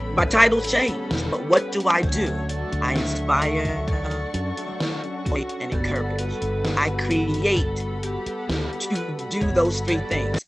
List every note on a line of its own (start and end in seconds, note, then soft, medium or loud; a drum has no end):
0.00 0.77 A1 medium
0.00 0.59 G3 loud
0.00 0.60 B3 medium
0.00 0.60 C#4 medium
0.00 0.61 A4 loud
0.00 1.99 A4 medium
0.00 1.99 C#5 medium
0.00 0.16 G5 medium
0.00 1.99 B5 medium
0.18 0.64 B4 medium
0.18 10.39 F#5 medium
0.18 kick loud
0.18 closed hi-hat medium
0.42 closed hi-hat soft
0.64 0.82 G3 medium
0.64 0.82 B3 medium
0.64 0.82 C#4 medium
0.64 1.53 A4 loud
0.64 0.83 A4 medium
0.64 closed hi-hat medium
0.87 1.28 G3 loud
0.87 1.28 B3 medium
0.87 1.28 C#4 medium
0.87 1.29 A4 loud
0.87 muted fretless electric bass stroke soft
0.87 closed hi-hat medium
1.11 1.27 E1 medium
1.11 snare loud
1.11 closed hi-hat medium
1.33 1.97 G3 medium
1.33 1.97 B3 medium
1.33 1.98 C#4 medium
1.33 1.98 G4 medium
1.33 closed hi-hat soft
1.57 1.69 B4 loud
1.57 closed hi-hat medium
1.80 closed hi-hat medium
2.02 2.62 D2 loud
2.02 2.43 F#3 loud
2.02 2.44 C#4 medium
2.02 2.44 D4 medium
2.02 10.39 A4 medium
2.02 2.44 A4 loud
2.02 2.49 C#5 loud
2.02 5.68 C#6 medium
2.02 kick loud
2.02 closed hi-hat medium
2.26 closed hi-hat soft
2.48 4.28 F#3 medium
2.48 4.29 A3 medium
2.48 4.29 D4 medium
2.48 4.30 A4 loud
2.48 2.95 D5 loud
2.48 closed hi-hat medium
2.72 4.23 D2 medium
2.72 closed hi-hat medium
2.96 3.91 E5 loud
2.96 snare loud
2.96 closed hi-hat medium
3.19 closed hi-hat soft
3.42 closed hi-hat loud
3.65 kick medium
3.65 closed hi-hat medium
3.88 5.30 D5 loud
3.88 kick loud
3.88 closed hi-hat medium
4.11 closed hi-hat soft
4.33 4.50 F#2 medium
4.33 4.51 F#3 medium
4.33 4.51 C#4 medium
4.33 4.51 D4 medium
4.33 4.52 A4 medium
4.33 closed hi-hat medium
4.56 4.97 F#3 loud
4.56 4.97 A3 medium
4.56 4.98 D4 medium
4.56 4.98 A4 loud
4.56 closed hi-hat medium
4.80 snare loud
4.80 closed hi-hat medium
5.03 5.66 F#3 medium
5.03 5.67 C#4 medium
5.03 5.67 D4 medium
5.03 5.67 F#4 medium
5.03 closed hi-hat soft
5.26 5.74 F#4 medium
5.26 kick loud
5.26 closed hi-hat medium
5.50 closed hi-hat medium
5.72 6.31 G1 loud
5.72 6.13 G3 loud
5.72 6.13 B3 medium
5.72 6.13 F#4 medium
5.72 6.13 A4 loud
5.72 6.15 D5 loud
5.72 10.39 B5 loud
5.72 kick loud
5.72 closed hi-hat medium
5.96 closed hi-hat soft
6.17 7.98 G3 loud
6.17 7.98 B3 medium
6.17 7.99 F#4 medium
6.17 7.99 A4 loud
6.17 7.07 B4 medium
6.17 closed hi-hat medium
6.41 8.16 G1 medium
6.41 closed hi-hat medium
6.65 snare loud
6.65 closed hi-hat medium
6.88 closed hi-hat soft
7.11 closed hi-hat loud
7.34 closed hi-hat medium
7.57 8.04 A4 medium
7.57 kick loud
7.57 closed hi-hat medium
7.80 closed hi-hat soft
8.02 8.20 G3 medium
8.02 8.21 B3 medium
8.02 8.21 F#4 medium
8.02 8.92 G4 loud
8.02 8.21 A4 medium
8.02 closed hi-hat loud
8.25 8.66 G3 medium
8.25 8.67 B3 medium
8.25 8.67 A4 loud
8.25 8.67 F#5 medium
8.25 muted fretless electric bass stroke soft
8.25 closed hi-hat medium
8.49 8.66 D2 medium
8.49 snare loud
8.49 closed hi-hat medium
8.72 9.36 G3 medium
8.72 9.36 B3 medium
8.72 9.36 F#4 medium
8.72 9.36 A4 medium
8.72 closed hi-hat soft
8.95 9.08 B4 loud
8.95 closed hi-hat medium
9.19 closed hi-hat medium
9.41 10.00 G1 loud
9.41 9.82 G3 medium
9.41 9.82 B3 medium
9.41 9.82 F#4 medium
9.41 9.82 A4 loud
9.41 9.54 C#5 loud
9.41 kick loud
9.41 closed hi-hat medium
9.65 closed hi-hat soft
9.86 10.39 G3 medium
9.86 10.39 B3 medium
9.86 10.39 F#4 medium
9.86 10.39 A4 loud
9.86 10.33 D5 loud
9.86 closed hi-hat medium
10.11 10.39 G1 loud
10.11 closed hi-hat medium
10.34 10.39 E5 loud
10.34 snare loud
10.34 closed hi-hat medium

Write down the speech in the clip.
my titles change, but what do I do? I inspire, and encourage. I create to do those three things.